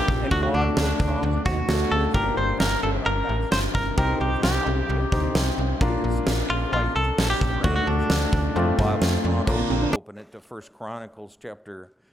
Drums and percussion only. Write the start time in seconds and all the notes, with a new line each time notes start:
0.08 kick
0.31 kick
0.77 snare
1.00 kick
1.46 kick
1.69 snare
2.14 kick
2.60 snare
3.52 snare
3.75 kick
3.98 kick
4.43 snare
5.12 kick
5.35 snare
5.81 kick
6.27 snare
7.18 snare
7.41 kick
7.64 kick
8.10 snare
8.33 kick
8.79 kick
9.02 snare
9.47 kick, crash